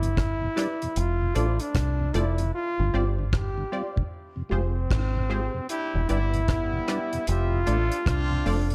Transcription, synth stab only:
0.56 0.79 E4 medium
0.56 0.79 G4 medium
0.56 0.79 B4 medium
0.56 0.79 D5 loud
1.34 1.58 F4 medium
1.34 1.58 A4 medium
1.34 1.58 C5 medium
1.34 1.58 D5 loud
2.14 2.37 F4 loud
2.14 2.37 A4 medium
2.14 2.37 C5 medium
2.14 2.38 D5 loud
2.94 3.16 F4 loud
2.94 3.16 G4 medium
2.94 3.17 C5 medium
2.94 3.17 D5 loud
3.72 3.95 F4 medium
3.72 3.95 G4 medium
3.72 3.95 C5 medium
3.72 3.95 D5 loud
4.51 4.74 F4 loud
4.51 4.74 G4 medium
4.51 4.74 G#4 medium
4.51 4.74 C5 loud
5.29 5.52 F4 medium
5.29 5.53 G4 medium
5.29 5.53 G#4 medium
5.29 5.53 C5 loud
6.08 6.31 E4 medium
6.08 6.32 G4 medium
6.08 6.32 B4 medium
6.08 6.32 D5 loud
6.87 7.10 E4 medium
6.87 7.11 G4 medium
6.87 7.11 B4 medium
6.87 7.11 D5 loud
7.66 7.89 F4 medium
7.66 7.89 A4 medium
7.66 7.90 C5 medium
7.66 7.90 D5 medium
8.46 8.68 F4 loud
8.46 8.69 A4 medium
8.46 8.69 C5 medium
8.46 8.69 D5 loud

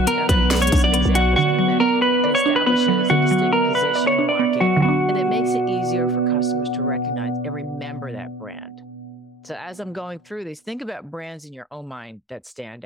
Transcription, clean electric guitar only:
0.07 0.27 A#4 medium
0.29 0.60 B4 medium
0.62 0.82 C#5 medium
0.84 1.14 D5 medium
1.15 1.35 F#4 medium
1.36 1.77 F#4 loud
1.80 2.00 A#4 medium
2.02 2.33 B4 medium
2.35 2.55 C#5 medium
2.56 2.65 B4 medium
2.66 3.07 B4 medium
3.10 3.50 F#4 loud
3.53 3.73 A#4 medium
3.75 4.06 B4 medium
4.07 4.27 C#5 medium
4.29 4.59 D5 medium
4.60 4.81 F#4 medium
4.82 6.08 F#4 medium

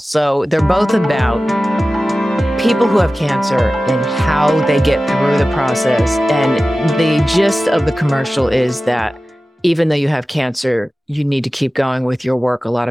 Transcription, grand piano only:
0.58 0.76 G3 medium
0.89 1.06 A3 medium
1.48 1.77 G3 medium
1.78 1.95 E4 medium
2.09 2.37 G3 medium
2.38 2.67 C4 medium
2.68 2.97 G3 medium
3.28 3.57 G3 medium
3.58 3.75 C5 medium
3.88 4.05 C4 medium
4.18 4.36 G3 medium
4.49 4.66 C4 medium
5.08 5.37 G3 medium
5.38 5.55 F4 medium
5.69 5.97 A3 medium
5.98 6.27 E4 medium
6.29 6.56 A3 medium
6.59 6.76 F4 medium
6.89 7.17 A3 medium
7.19 7.47 E4 loud
7.49 7.76 A3 medium
7.78 7.96 F4 medium
8.08 8.36 A3 medium
8.39 8.56 F4 medium
8.68 8.96 A3 medium
8.98 9.15 F4 loud
9.29 9.46 F4 medium
9.58 9.75 F4 medium
9.88 10.05 F4 medium

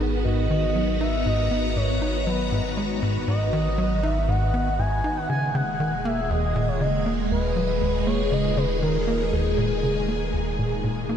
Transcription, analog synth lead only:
0.00 0.24 G#4 medium
0.25 1.02 D#5 loud
1.01 1.27 E5 loud
1.26 1.78 D#5 loud
1.76 2.26 C#5 loud
2.27 2.74 B4 medium
3.27 4.05 D#5 loud
4.03 4.30 E5 loud
4.29 4.80 F#5 loud
4.79 5.18 G#5 loud
5.17 5.29 F#5 loud
5.29 5.56 G#5 loud
5.54 6.06 F#5 loud
6.05 6.32 E5 medium
6.30 6.69 D#5 loud
6.68 6.82 C#5 medium
6.81 7.18 D#5 loud
7.31 8.08 B4 loud
8.07 8.33 C#5 medium
8.32 8.59 D#5 loud
8.57 8.82 B4 medium
8.83 9.34 A#4 medium
9.33 11.09 G#4 medium

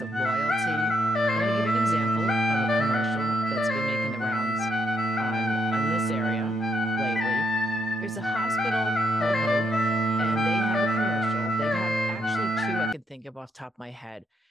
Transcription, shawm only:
0.13 0.27 F#5 medium
0.25 0.54 E5 medium
0.52 0.67 G5 medium
0.65 0.77 F#5 medium
0.77 0.92 F#5 medium
0.91 1.17 E5 medium
1.15 1.30 D5 medium
1.29 1.43 C5 medium
1.42 1.66 D5 medium
1.66 2.13 E5 loud
2.17 2.31 E5 medium
2.29 2.56 G5 medium
2.54 2.67 F#5 medium
2.69 2.82 D5 medium
2.80 2.96 E5 medium
2.94 3.18 F#5 medium
3.18 3.42 E5 medium
3.44 3.58 E5 medium
3.57 3.72 D5 medium
3.70 4.07 C5 medium
4.20 4.34 F#5 medium
4.33 4.57 E5 medium
4.60 4.70 G5 medium
4.70 4.82 F#5 medium
4.86 4.96 F#5 medium
4.98 5.19 E5 medium
5.17 5.23 G5 medium
5.22 5.32 F#5 medium
5.32 5.49 G5 medium
5.48 5.72 F#5 medium
5.72 6.07 E5 medium
6.22 6.34 F#5 medium
6.62 6.75 G5 medium
6.73 6.85 F#5 medium
6.86 6.96 F#5 medium
6.97 7.14 G5 medium
7.16 7.22 B5 medium
7.21 7.97 A5 medium
8.23 8.37 F#5 medium
8.36 8.60 E5 medium
8.59 8.70 G5 medium
8.71 8.83 F#5 loud
8.85 8.98 F#5 medium
8.96 9.23 E5 medium
9.21 9.36 D5 medium
9.34 9.46 C5 medium
9.47 9.58 D5 medium
9.72 10.16 E5 loud
10.19 10.25 F#5 medium
10.24 10.36 E5 medium
10.37 10.63 G5 medium
10.61 10.76 F#5 medium
10.74 10.86 D5 medium
10.87 10.99 E5 medium
10.98 11.25 F#5 medium
11.23 11.48 E5 medium
11.48 11.64 E5 medium
11.62 11.76 D5 medium
11.75 12.11 C5 medium
12.23 12.37 F#5 medium
12.35 12.60 E5 medium
12.58 12.65 A5 medium
12.63 12.76 G5 medium
12.74 12.86 F#5 medium
12.87 12.93 F#5 medium

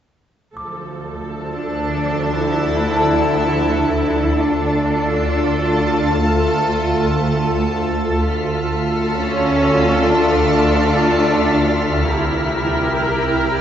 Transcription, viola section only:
0.56 4.34 F3 soft
0.56 4.35 A4 soft
4.38 8.15 F4 soft
4.38 8.15 A4 soft
8.19 12.05 F4 soft
8.19 12.05 A4 soft
12.09 13.60 G4 soft
12.09 13.60 A#4 soft

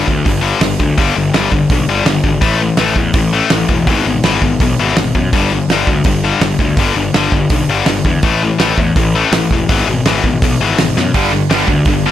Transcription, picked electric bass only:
0.08 0.21 D2 medium
0.26 0.52 G1 medium
0.61 0.74 G1 loud
0.80 0.93 D2 medium
0.98 1.11 G1 medium
1.16 1.29 G1 medium
1.35 1.48 G1 medium
1.52 1.65 G1 medium
1.70 1.83 B1 medium
1.88 2.01 G1 medium
2.05 2.19 G1 loud
2.24 2.37 G#1 medium
2.42 2.68 A1 loud
2.80 2.93 A1 medium
2.96 3.09 E2 medium
3.14 3.41 A1 medium
3.51 3.65 A1 medium
3.69 3.87 E1 medium
3.87 4.00 G#1 medium
4.05 4.19 G#1 medium
4.24 4.37 G#1 medium
4.42 4.55 G#1 medium
4.61 4.74 B1 medium
4.80 4.93 G#1 medium
4.98 5.11 G#1 medium
5.15 5.28 F#2 medium
5.33 5.59 G1 medium
5.69 5.82 G1 medium
5.87 6.00 D2 medium
6.05 6.32 G1 medium
6.41 6.54 G1 medium
6.59 6.73 D2 medium
6.77 6.91 G1 medium
6.95 7.09 G1 medium
7.14 7.28 G1 medium
7.32 7.45 G1 medium
7.50 7.64 B1 loud
7.68 7.81 G1 medium
7.86 8.00 G1 loud
8.05 8.18 E2 medium
8.23 8.49 A1 loud
8.60 8.73 A1 medium
8.78 8.91 E2 medium
8.97 9.23 A1 medium
9.32 9.45 A1 medium
9.51 9.64 E1 medium
9.69 9.82 G#1 loud
9.88 10.01 G#1 medium
10.06 10.19 G#1 medium
10.23 10.36 G#1 medium
10.42 10.55 B1 medium
10.61 10.74 G#1 medium
10.80 10.92 G#1 medium
10.97 11.10 F#2 medium
11.15 11.41 G1 medium
11.51 11.64 G1 medium
11.67 11.81 D2 medium
11.86 12.11 G1 medium

